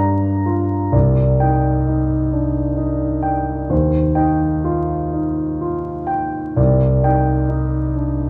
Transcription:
Already playing: G2 D5 A#5
0.46 F4
0.92 C2 D5
1.40 D#4 G5
1.87 D#4
2.32 D4
2.76 D#4
3.22 G5
3.70 D#2 C5
4.15 D#4 G5
4.64 F4
5.12 D#4
5.61 F4
6.07 G5
6.56 C2 D5
7.03 D#4 G5
7.48 D#4
7.95 D4

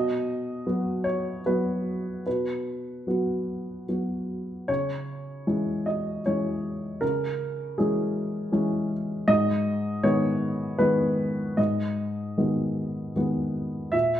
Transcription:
Already playing: B2 D#5
0.67 F#3 B3 F#4
1.04 C#5
1.46 F#3 B3 F#4 B4
2.26 B2 B4
3.07 F#3 B3 F#4
3.89 F#3 B3 F#4
4.68 C#3 C#5
5.47 E3 G#3 C#4
5.86 D#5
6.26 E3 G#3 C#4 C#5
7.01 C#3 A#4
7.78 E3 G#3 C#4 G#4
8.52 E3 G#3 C#4
9.28 G#2 D#5
10.03 D#3 G#3 B3 C#5
10.79 D#3 G#3 B3 B4
11.57 G#2 D#5
12.38 D#3 G#3 B3
13.16 D#3 G#3 B3
13.92 A#2 E5

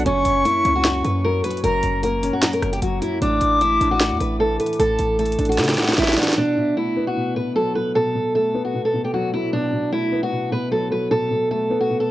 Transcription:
0.06 F#1 F#2 C#4 C#6, closed hi-hat
0.25 F#1 F#2, closed hi-hat
0.45 A#3 E4, closed hi-hat
0.65 C#2 C#4, closed hi-hat
0.76 F#4
0.85 F#2, snare, closed hi-hat
1.04 F#2 B4, closed hi-hat
1.24 F#3 A#4
1.44 F#3 B4, closed hi-hat
1.51 closed hi-hat
1.57 closed hi-hat
1.64 F#1 F#2 A#4 A#5, closed hi-hat
1.83 F#1 F#2, closed hi-hat
2.03 A#3 A#4, closed hi-hat
2.23 C#4, closed hi-hat
2.33 F#4
2.43 F#2, snare, closed hi-hat
2.53 A#4, closed hi-hat
2.62 F#1 F#2, cross-stick, closed hi-hat
2.73 G4, closed hi-hat
2.82 F#1 F#3 F#4, closed hi-hat
3.02 F#3 E4, closed hi-hat
3.22 A1 A2 D4 D6, closed hi-hat
3.41 A1 A2, closed hi-hat
3.61 A3 E4, closed hi-hat
3.81 A1 D4, closed hi-hat
3.91 F#4
4.01 A2, snare, closed hi-hat
4.11 E2
4.20 A1 A2 B4, closed hi-hat
4.40 E3 A4
4.60 E3 B4, closed hi-hat
4.66 closed hi-hat
4.73 closed hi-hat
4.79 A1 A2 A4 A5, closed hi-hat
4.99 A1 A2, closed hi-hat
5.19 A3 A4, closed hi-hat
5.26 closed hi-hat
5.32 closed hi-hat
5.39 A1 D4, closed hi-hat
5.45 F#4, closed hi-hat
5.52 closed hi-hat
5.58 A2 C#3, snare, closed hi-hat
5.64 snare, closed hi-hat
5.69 G4, snare, closed hi-hat
5.73 snare, closed hi-hat
5.78 A2 F#5, snare, closed hi-hat
5.83 snare, closed hi-hat
5.89 F#4, snare, closed hi-hat
5.93 snare, closed hi-hat
5.98 A1 E3 E4 E5, snare, closed hi-hat
6.03 snare
6.08 snare
6.13 snare
6.17 E3 D4 F#5, snare, closed hi-hat
6.23 snare, closed hi-hat
6.28 snare, closed hi-hat
6.33 snare
6.37 B2 D4
6.57 B2
6.77 A3 E4
6.97 B3
7.07 F#4
7.16 B2
7.36 B2 B4
7.56 F#3 A4
7.75 F#3 B4
7.95 B2 A4
8.15 B2
8.35 A3 A4
8.54 B3
8.65 F#4
8.74 B2
8.85 A4
8.94 B2
9.04 G4
9.14 F#3 F#4
9.33 F#3 E4
9.53 B2 D4
9.73 B2
9.92 A3 E4
10.12 B3
10.23 F#4
10.32 B2
10.52 B2 B4
10.71 F#3 A4
10.91 F#3 B4
11.11 B2 A4
11.31 B2
11.51 A3 A4
11.70 B3
11.81 F#4
11.90 B2
12.00 A4

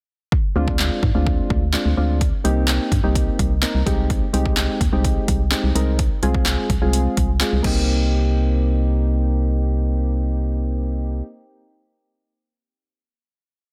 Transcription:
0.32 kick
0.56 D2 G#3 C4 D4 F4
0.68 kick
0.79 snare, clap
1.03 G#2, kick
1.15 D2 G#3 C4 D4 F4
1.27 kick
1.50 D2, kick
1.73 G#3 C4 D4 F4, snare, clap
1.86 D2
1.97 D2 G#3 C4 D4 F4
2.21 kick, closed hi-hat
2.44 C2 A#3 C4 D#4 G4, closed hi-hat
2.67 snare, clap, closed hi-hat
2.92 G2, kick, closed hi-hat
3.03 C2 A#3 C4 D#4 G4
3.15 kick, closed hi-hat
3.39 C2, kick, closed hi-hat
3.62 A#3 C4 D#4 A#4, snare, clap, closed hi-hat
3.75 C2
3.86 C2 G#3 C4 D#4 G4, kick, closed hi-hat
4.10 kick, closed hi-hat
4.33 C2 G#3 C4 D#4 G4, closed hi-hat
4.46 kick
4.57 snare, clap, closed hi-hat
4.81 D#2, kick, closed hi-hat
4.92 C2 G#3 C4 D#4 G4
5.04 kick, closed hi-hat
5.28 C2, kick, closed hi-hat
5.51 G#3 C4 D#4 G4, snare, clap, closed hi-hat
5.64 C2
5.75 C2 G#3 C4 D#4 A#4, closed hi-hat
5.99 kick, closed hi-hat
6.23 C2 G#3 C4 F4 G#4, closed hi-hat
6.35 kick
6.45 snare, clap, closed hi-hat
6.70 C2, kick, closed hi-hat
6.82 C2 G#3 C4 F4 G#4
6.93 closed hi-hat
7.17 C2, kick, closed hi-hat
7.40 G#3 C4 F4 G#4, snare, clap, closed hi-hat
7.53 C2
7.63 C2 A#3 C4 D#4 G4, kick, crash

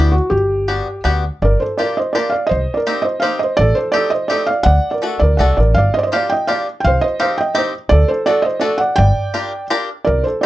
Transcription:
Already playing: D2 B3 D4 E4 F#4 G4
0.12 F#4
0.30 G1 G4
0.68 B3 D4 F#4 G4
1.04 D2 B3 D4 F#4 G4
1.42 G1 A#4 D5
1.60 A4 C5
1.77 A#3 D4 F4 G4 A#4 D5
1.97 C5 D#5
2.13 A#3 D4 F4 G4 A#4 D5
2.30 D5 F5
2.47 C5 D#5
2.51 C2
2.74 A#4 D5
2.87 A#3 C4 D#4 G4
3.02 C5 D#5
3.20 A#3 C4 D#4 G4 C5 F5
3.39 D#5
3.44 C5
3.57 A1 A4 D5
3.75 A4 C5
3.92 A3 C4 D#4 G4 A4 D5
4.10 C5 D#5
4.28 A3 C4 D#4 G4 A4 D5
4.47 F5
4.51 D5
4.63 D2 D5 F#5
4.91 A#4 D5
5.02 A3 D4 F#4 A4
5.20 D2 A#4 D5
5.37 C2 A3 D4 F#4 A4 D5 F#5
5.57 A1 A#4 D5
5.74 G1 D5 F5
5.94 C5 D#5
5.99 D5
6.03 C5 D#5
6.12 A#3 D4 F4 G4 F5
6.16 D5
6.30 D#5 G5
6.47 A#3 D4 F4 G4 D5 F5
6.80 G5
6.84 C2 C5 F5
7.01 C5 D#5
7.20 A#3 C4 D#4 G4 C5 F5
7.38 D#5 G5
7.55 A#3 C4 D#4 G4 C5 D#5
7.89 D2 A4 D5
8.08 A4 C5
8.26 A3 D4 F#4 A4 D5
8.42 C5 D#5
8.60 A3 D4 F#4 A4 D5
8.78 D5 F#5
8.96 G1 D5 G5
9.34 D4 F4 G4 A#4
9.70 D4 F4 G4 A#4
10.05 C2 A#4 D5
10.24 A4 C5
10.41 D5

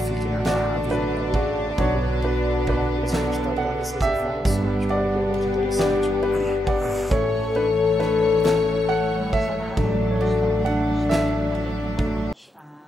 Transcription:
Already playing: A1 D3 F#3 A3 D4 F#4 D5
0.00 ride
0.45 F#4 D5, snare, ride
0.89 F#3 A3 D4 B4, ride
1.34 F#4 D5, kick, ride
1.71 D5
1.78 B1 F#3 B3 D4 F#4 C#5, kick, ride
2.22 D4 B4, ride
2.67 D4 B4, kick, ride
3.03 B4
3.12 F#3 B3 D4 A4, snare, ride
3.56 A4 F#5, ride
4.01 G4 E5, kick, ride
4.45 G1 G3 B3 D4 G4, kick, ride
4.89 D5 F#5, ride
5.34 ride
5.78 G3 B3 D4 G4 D5, snare, ride
6.23 D4 B4, ride
6.67 D5 F#5, kick, ride
7.10 A1 E3 A3 C#4 E4 A4 C#5, kick, ride
7.55 D4 B4, ride
8.00 D4 B4, snare, ride
8.44 C#4 A4, snare, ride
8.89 A4 F#5, ride
9.33 A4 E5, kick, ride
9.76 A1 F#3 A3 D4 A4, kick, ride
10.11 C#5
10.21 F#4 D5, ride
10.65 D4 A4 F#5, ride
11.09 A4 E5, snare, ride
11.55 ride
11.97 F#3 A3 D4, kick, ride

